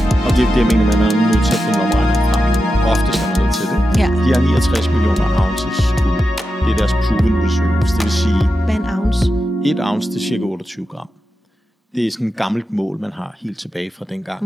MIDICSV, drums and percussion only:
0, 0, Header, 1, 2, 480
1, 0, Start_track
1, 0, Key_signature, -6, "minor"
1, 0, Tempo, 810811
1, 417, Time_signature, 4, 2, 24, 8
1, 7157, End_track
2, 0, Start_track
2, 0, Title_t, "Drums"
2, 64, Note_on_c, 9, 42, 53
2, 65, Note_on_c, 9, 36, 94
2, 123, Note_off_c, 9, 42, 0
2, 125, Note_off_c, 9, 36, 0
2, 175, Note_on_c, 9, 42, 56
2, 177, Note_on_c, 9, 36, 95
2, 234, Note_off_c, 9, 42, 0
2, 237, Note_off_c, 9, 36, 0
2, 416, Note_on_c, 9, 42, 74
2, 475, Note_off_c, 9, 42, 0
2, 546, Note_on_c, 9, 42, 56
2, 605, Note_off_c, 9, 42, 0
2, 653, Note_on_c, 9, 42, 68
2, 713, Note_off_c, 9, 42, 0
2, 788, Note_on_c, 9, 42, 49
2, 847, Note_off_c, 9, 42, 0
2, 894, Note_on_c, 9, 42, 66
2, 901, Note_on_c, 9, 38, 116
2, 953, Note_off_c, 9, 42, 0
2, 960, Note_off_c, 9, 38, 0
2, 1028, Note_on_c, 9, 42, 54
2, 1087, Note_off_c, 9, 42, 0
2, 1137, Note_on_c, 9, 42, 58
2, 1196, Note_off_c, 9, 42, 0
2, 1271, Note_on_c, 9, 42, 46
2, 1330, Note_off_c, 9, 42, 0
2, 1384, Note_on_c, 9, 42, 74
2, 1443, Note_off_c, 9, 42, 0
2, 1506, Note_on_c, 9, 42, 56
2, 1565, Note_off_c, 9, 42, 0
2, 1747, Note_on_c, 9, 42, 58
2, 1806, Note_off_c, 9, 42, 0
2, 1853, Note_on_c, 9, 42, 66
2, 1859, Note_on_c, 9, 38, 106
2, 1913, Note_off_c, 9, 42, 0
2, 1918, Note_off_c, 9, 38, 0
2, 1984, Note_on_c, 9, 42, 54
2, 2044, Note_off_c, 9, 42, 0
2, 2094, Note_on_c, 9, 46, 66
2, 2153, Note_off_c, 9, 46, 0
2, 2335, Note_on_c, 9, 42, 70
2, 2337, Note_on_c, 9, 36, 116
2, 2395, Note_off_c, 9, 42, 0
2, 2396, Note_off_c, 9, 36, 0
2, 2573, Note_on_c, 9, 42, 63
2, 2632, Note_off_c, 9, 42, 0
2, 2706, Note_on_c, 9, 36, 91
2, 2765, Note_off_c, 9, 36, 0
2, 2814, Note_on_c, 9, 42, 66
2, 2821, Note_on_c, 9, 39, 104
2, 2873, Note_off_c, 9, 42, 0
2, 2880, Note_off_c, 9, 39, 0
2, 3057, Note_on_c, 9, 42, 51
2, 3116, Note_off_c, 9, 42, 0
2, 3186, Note_on_c, 9, 36, 95
2, 3246, Note_off_c, 9, 36, 0
2, 3304, Note_on_c, 9, 42, 70
2, 3363, Note_off_c, 9, 42, 0
2, 3426, Note_on_c, 9, 36, 82
2, 3485, Note_off_c, 9, 36, 0
2, 3537, Note_on_c, 9, 36, 87
2, 3541, Note_on_c, 9, 42, 59
2, 3596, Note_off_c, 9, 36, 0
2, 3600, Note_off_c, 9, 42, 0
2, 3666, Note_on_c, 9, 36, 85
2, 3725, Note_off_c, 9, 36, 0
2, 3775, Note_on_c, 9, 42, 62
2, 3780, Note_on_c, 9, 39, 104
2, 3834, Note_off_c, 9, 42, 0
2, 3839, Note_off_c, 9, 39, 0
2, 4015, Note_on_c, 9, 42, 53
2, 4075, Note_off_c, 9, 42, 0
2, 4257, Note_on_c, 9, 36, 114
2, 4317, Note_off_c, 9, 36, 0
2, 4627, Note_on_c, 9, 36, 93
2, 4686, Note_off_c, 9, 36, 0
2, 4742, Note_on_c, 9, 39, 99
2, 4801, Note_off_c, 9, 39, 0
2, 4977, Note_on_c, 9, 36, 94
2, 5036, Note_off_c, 9, 36, 0
2, 5458, Note_on_c, 9, 36, 87
2, 5517, Note_off_c, 9, 36, 0
2, 7157, End_track
0, 0, End_of_file